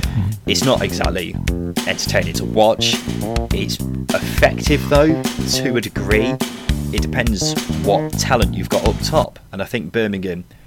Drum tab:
CC |----------------|----------------|x---------------|----------------|
HH |x-x-x-x-x-x-x-x-|x-x-x-x-x-x-x-x-|--x-x-x-x-x-x-o-|x-x-x-x-x-x-x-o-|
SD |----oo------o--o|----oo------o---|----oo------o---|----oo------o--o|
BD |o------o--o-----|-------oo-----o-|o-o-------o---o-|o-o-------o--o--|